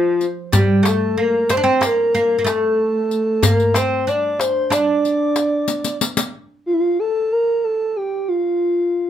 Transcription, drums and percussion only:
0.21 riq soft
0.53 riq medium
0.53 darbuka dum medium
0.70 darbuka ka soft
0.85 riq soft
0.85 darbuka tek medium
1.18 darbuka ka soft
1.49 riq soft
1.49 darbuka tek medium
1.82 riq soft
1.82 darbuka tek medium
2.15 riq soft
2.47 riq soft
2.47 darbuka tek medium
3.11 riq soft
3.43 riq medium
3.43 darbuka dum medium
3.60 riq soft
3.74 riq soft
3.74 darbuka tek medium
4.08 riq soft
4.08 darbuka ka soft
4.40 riq soft
4.40 darbuka tek medium
4.72 riq soft
4.72 darbuka tek medium
5.05 riq soft
5.36 riq soft
5.36 darbuka tek medium
5.68 riq medium
5.84 riq medium
6.01 riq medium
6.01 darbuka ka soft
6.17 riq medium

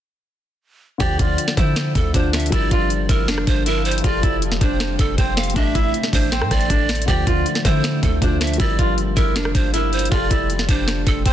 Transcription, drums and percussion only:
1.00 kick loud
1.00 closed hi-hat medium
1.19 kick loud
1.19 closed hi-hat medium
1.38 closed hi-hat medium
1.48 snare medium
1.57 kick loud
1.57 closed hi-hat medium
1.76 finger snap medium
1.76 snare loud
1.76 closed hi-hat medium
1.95 kick medium
1.95 closed hi-hat medium
2.14 kick loud
2.14 closed hi-hat medium
2.33 finger snap medium
2.33 snare loud
2.33 closed hi-hat medium
2.40 closed hi-hat medium
2.46 closed hi-hat medium
2.52 kick loud
2.52 closed hi-hat medium
2.71 kick loud
2.71 closed hi-hat medium
2.90 closed hi-hat medium
3.09 kick loud
3.09 closed hi-hat medium
3.28 finger snap medium
3.28 snare loud
3.28 closed hi-hat medium
3.38 cross-stick loud
3.47 kick medium
3.47 closed hi-hat medium
3.66 closed hi-hat medium
3.85 closed hi-hat medium
3.91 closed hi-hat medium
3.98 closed hi-hat medium
4.04 kick loud
4.04 closed hi-hat medium
4.23 kick loud
4.23 closed hi-hat medium
4.42 closed hi-hat medium
4.52 snare medium
4.61 kick loud
4.61 closed hi-hat medium
4.80 finger snap medium
4.80 snare loud
4.80 closed hi-hat medium
4.99 kick medium
4.99 closed hi-hat medium
5.18 kick loud
5.18 closed hi-hat medium
5.37 finger snap medium
5.37 snare medium
5.37 closed hi-hat medium
5.43 closed hi-hat medium
5.50 closed hi-hat medium
5.56 kick loud
5.56 closed hi-hat medium
5.75 kick loud
5.75 closed hi-hat medium
5.94 closed hi-hat medium
6.03 snare medium
6.13 kick loud
6.13 open hi-hat medium
6.32 finger snap medium
6.32 snare loud
6.32 closed hi-hat medium
6.42 cross-stick loud
6.51 kick medium
6.51 cross-stick medium
6.51 closed hi-hat medium
6.61 closed hi-hat soft
6.70 kick loud
6.70 closed hi-hat medium
6.89 finger snap medium
6.89 snare loud
6.89 closed hi-hat medium
6.95 closed hi-hat medium
7.02 closed hi-hat medium
7.08 kick loud
7.08 closed hi-hat medium
7.27 kick loud
7.27 closed hi-hat medium
7.46 closed hi-hat medium
7.55 snare medium
7.65 kick medium
7.65 closed hi-hat medium
7.84 finger snap medium
7.84 snare loud
7.84 closed hi-hat medium
8.03 kick medium
8.03 closed hi-hat medium
8.22 kick loud
8.22 closed hi-hat medium
8.41 finger snap medium
8.41 snare loud
8.41 closed hi-hat medium
8.47 closed hi-hat medium
8.53 closed hi-hat medium
8.60 kick loud
8.60 closed hi-hat medium
8.79 kick loud
8.79 closed hi-hat medium
8.98 closed hi-hat medium
9.17 kick medium
9.17 closed hi-hat medium
9.36 finger snap medium
9.36 snare loud
9.36 closed hi-hat medium
9.45 cross-stick loud
9.55 kick medium
9.55 closed hi-hat medium
9.74 closed hi-hat medium
9.93 closed hi-hat medium
9.99 closed hi-hat medium
10.05 closed hi-hat medium
10.12 kick loud
10.12 closed hi-hat medium
10.31 kick loud
10.31 closed hi-hat medium
10.50 closed hi-hat medium
10.59 snare medium
10.69 kick medium
10.69 closed hi-hat medium
10.88 finger snap medium
10.88 snare loud
10.88 closed hi-hat medium
11.07 kick medium
11.07 closed hi-hat medium
11.26 kick loud
11.26 closed hi-hat medium

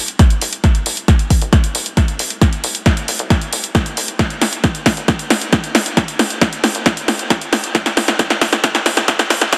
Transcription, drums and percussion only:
0.08 closed hi-hat medium
0.19 kick loud
0.19 snare medium
0.19 closed hi-hat medium
0.30 closed hi-hat soft
0.41 open hi-hat loud
0.53 closed hi-hat medium
0.64 kick loud
0.64 snare medium
0.64 closed hi-hat medium
0.75 closed hi-hat soft
0.86 open hi-hat loud
0.97 closed hi-hat soft
1.08 kick loud
1.08 snare medium
1.08 closed hi-hat medium
1.19 closed hi-hat soft
1.30 kick medium
1.30 open hi-hat loud
1.42 closed hi-hat soft
1.53 kick loud
1.53 snare medium
1.53 closed hi-hat medium
1.64 closed hi-hat soft
1.75 open hi-hat loud
1.86 closed hi-hat soft
1.97 kick loud
1.97 snare medium
1.97 closed hi-hat medium
2.08 closed hi-hat soft
2.19 open hi-hat loud
2.30 closed hi-hat soft
2.42 kick loud
2.42 snare medium
2.42 closed hi-hat medium
2.53 closed hi-hat soft
2.64 open hi-hat loud
2.75 closed hi-hat soft
2.86 kick loud
2.86 snare medium
2.86 closed hi-hat medium
2.97 closed hi-hat soft
3.08 open hi-hat loud
3.19 closed hi-hat soft
3.30 kick loud
3.30 snare medium
3.30 closed hi-hat medium
3.42 closed hi-hat soft
3.53 open hi-hat loud
3.64 closed hi-hat soft
3.75 kick loud
3.75 snare medium
3.75 closed hi-hat medium
3.86 closed hi-hat soft
3.97 open hi-hat loud
4.08 closed hi-hat soft
4.19 kick loud
4.19 snare medium
4.19 closed hi-hat medium
4.30 closed hi-hat soft
4.41 snare medium
4.41 open hi-hat loud
4.53 closed hi-hat soft
4.64 kick loud
4.64 snare medium
4.64 closed hi-hat medium
4.75 closed hi-hat soft
4.86 kick medium
4.86 snare medium
4.86 open hi-hat loud
4.97 closed hi-hat soft
5.08 kick loud
5.08 snare medium
5.08 closed hi-hat medium
5.19 closed hi-hat soft
5.30 snare medium
5.30 open hi-hat loud
5.42 closed hi-hat soft
5.53 kick loud
5.53 snare medium
5.53 closed hi-hat medium
5.64 closed hi-hat soft
5.75 snare medium
5.75 open hi-hat loud
5.86 closed hi-hat soft
5.97 kick loud
5.97 snare medium
5.97 closed hi-hat medium
6.08 closed hi-hat medium
6.19 snare medium
6.19 open hi-hat loud
6.30 closed hi-hat medium
6.41 kick loud
6.41 snare medium
6.41 closed hi-hat medium
6.53 closed hi-hat soft
6.64 snare medium
6.64 open hi-hat loud
6.75 closed hi-hat medium
6.86 kick loud
6.86 snare medium
6.86 closed hi-hat medium
6.97 closed hi-hat medium
7.08 snare medium
7.08 open hi-hat loud
7.19 closed hi-hat medium
7.30 kick loud
7.30 snare medium
7.30 closed hi-hat medium
7.42 closed hi-hat medium
7.53 snare medium
7.53 open hi-hat loud
7.64 closed hi-hat medium
7.75 kick loud
7.75 snare medium
7.75 closed hi-hat medium
7.86 snare medium
7.86 closed hi-hat medium
7.97 snare medium
7.97 open hi-hat loud
8.08 snare medium
8.08 closed hi-hat medium
8.19 kick loud
8.19 snare medium
8.19 closed hi-hat medium
8.30 snare medium
8.30 closed hi-hat medium
8.41 kick medium
8.41 snare loud
8.41 open hi-hat loud
8.53 snare medium
8.53 closed hi-hat medium
8.64 kick loud
8.64 snare loud
8.64 closed hi-hat medium
8.75 snare medium
8.75 closed hi-hat medium
8.86 snare loud
8.86 open hi-hat loud
8.97 snare medium
8.97 closed hi-hat medium
9.08 kick loud
9.08 snare loud
9.08 closed hi-hat medium
9.19 snare medium
9.19 closed hi-hat medium
9.30 snare loud
9.30 open hi-hat loud
9.41 snare medium
9.41 closed hi-hat medium
9.53 kick loud
9.53 snare loud
9.53 closed hi-hat medium

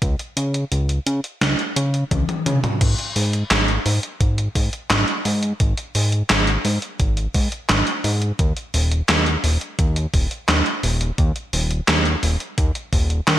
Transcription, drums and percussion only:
0.02 kick loud
0.02 closed hi-hat medium
0.19 closed hi-hat soft
0.37 closed hi-hat medium
0.54 closed hi-hat soft
0.72 closed hi-hat medium
0.89 closed hi-hat soft
1.07 closed hi-hat medium
1.24 closed hi-hat soft
1.41 snare loud
1.41 closed hi-hat medium
1.59 closed hi-hat soft
1.76 closed hi-hat medium
1.94 closed hi-hat soft
2.11 kick loud
2.11 closed hi-hat medium
2.11 high tom medium
2.29 closed hi-hat soft
2.29 high tom medium
2.46 closed hi-hat medium
2.46 mid tom medium
2.64 closed hi-hat soft
2.64 mid tom medium
2.81 kick loud
2.81 closed hi-hat medium
2.81 crash loud
2.99 closed hi-hat soft
3.16 open hi-hat medium
3.33 closed hi-hat soft
3.51 snare loud
3.51 clap loud
3.51 closed hi-hat medium
3.68 closed hi-hat soft
3.86 open hi-hat medium
4.03 closed hi-hat soft
4.21 kick loud
4.21 closed hi-hat medium
4.38 closed hi-hat soft
4.55 kick loud
4.55 open hi-hat medium
4.73 closed hi-hat soft
4.90 snare loud
4.90 clap loud
4.90 closed hi-hat medium
5.08 closed hi-hat soft
5.25 open hi-hat medium
5.43 closed hi-hat soft
5.60 kick loud
5.60 closed hi-hat medium
5.77 closed hi-hat soft
5.95 open hi-hat medium
6.12 closed hi-hat soft
6.30 snare loud
6.30 clap loud
6.30 closed hi-hat medium
6.47 closed hi-hat soft
6.65 open hi-hat medium
6.82 closed hi-hat soft
7.00 kick loud
7.00 closed hi-hat medium
7.17 closed hi-hat soft
7.34 kick loud
7.34 open hi-hat medium
7.52 closed hi-hat soft
7.69 snare loud
7.69 clap medium
7.69 closed hi-hat medium
7.87 closed hi-hat soft
8.04 open hi-hat medium
8.22 closed hi-hat soft
8.39 kick loud
8.39 closed hi-hat medium
8.57 closed hi-hat soft
8.74 open hi-hat medium
8.91 closed hi-hat soft
9.09 snare loud
9.09 clap medium
9.09 closed hi-hat medium
9.26 closed hi-hat soft
9.44 open hi-hat medium
9.61 closed hi-hat soft
9.79 kick loud
9.79 closed hi-hat medium
9.96 closed hi-hat soft
10.14 kick loud
10.14 open hi-hat medium
10.31 closed hi-hat soft
10.48 snare loud
10.48 clap medium
10.48 closed hi-hat medium
10.66 closed hi-hat soft
10.83 open hi-hat medium
11.01 closed hi-hat soft
11.18 kick loud
11.18 closed hi-hat medium
11.36 closed hi-hat soft
11.53 open hi-hat medium
11.71 closed hi-hat soft
11.88 snare loud
11.88 clap medium
11.88 closed hi-hat medium
12.05 closed hi-hat soft
12.23 open hi-hat medium
12.40 closed hi-hat soft
12.58 kick loud
12.58 closed hi-hat medium
12.75 closed hi-hat soft
12.93 kick loud
12.93 open hi-hat medium
13.10 closed hi-hat soft
13.28 snare loud
13.28 clap medium
13.28 closed hi-hat medium

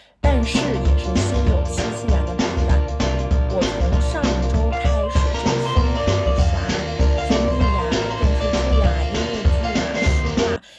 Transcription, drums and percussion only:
0.24 kick loud
0.24 closed hi-hat medium
0.43 closed hi-hat medium
0.55 snare loud
0.55 closed hi-hat medium
0.73 closed hi-hat medium
0.85 kick loud
0.85 closed hi-hat medium
1.03 closed hi-hat medium
1.15 snare loud
1.15 closed hi-hat medium
1.34 kick medium
1.34 snare soft
1.34 closed hi-hat medium
1.46 kick loud
1.46 closed hi-hat medium
1.65 closed hi-hat medium
1.78 snare loud
1.78 closed hi-hat medium
1.96 closed hi-hat medium
2.08 kick loud
2.08 closed hi-hat medium
2.27 closed hi-hat medium
2.39 snare loud
2.39 closed hi-hat medium
2.57 kick medium
2.57 snare soft
2.57 closed hi-hat medium
2.69 kick loud
2.69 closed hi-hat medium
2.88 closed hi-hat medium
3.00 snare loud
3.00 closed hi-hat medium
3.18 closed hi-hat medium
3.31 kick loud
3.31 closed hi-hat medium
3.50 closed hi-hat medium
3.61 snare loud
3.61 closed hi-hat medium
3.80 kick medium
3.80 snare soft
3.80 closed hi-hat medium
3.92 kick loud
3.92 closed hi-hat medium
4.11 closed hi-hat medium
4.23 snare loud
4.23 closed hi-hat medium
4.42 closed hi-hat medium
4.54 kick loud
4.54 closed hi-hat medium
4.72 closed hi-hat medium
4.85 kick loud
4.85 crash medium
5.15 kick loud
5.15 crash loud
5.33 snare soft
5.33 ride medium
5.46 snare loud
5.46 ride medium
5.64 ride medium
5.76 kick loud
5.76 ride medium
5.95 ride medium
6.07 snare loud
6.07 ride medium
6.26 kick medium
6.26 ride medium
6.38 kick loud
6.38 ride loud
6.56 ride medium
6.69 snare loud
6.69 ride medium
6.87 ride medium
6.99 kick loud
6.99 snare soft
6.99 ride medium
7.17 ride medium
7.30 snare loud
7.30 ride medium
7.48 kick medium
7.48 ride medium
7.61 kick loud
7.61 ride medium
7.79 ride medium
7.92 snare loud
7.92 ride medium
8.10 ride medium
8.22 kick loud
8.22 snare soft
8.22 ride medium
8.40 ride medium
8.53 snare loud
8.53 ride medium
8.71 kick medium
8.71 ride medium
8.84 kick loud
8.84 ride loud
9.02 ride medium
9.14 snare loud
9.14 ride medium
9.33 snare soft
9.33 ride medium
9.45 kick loud
9.45 snare soft
9.45 ride medium
9.63 ride medium
9.75 snare loud
9.75 ride medium
9.94 snare medium
10.02 snare medium
10.06 kick loud
10.06 ride medium
10.25 snare soft
10.25 ride medium
10.37 snare loud
10.37 ride medium

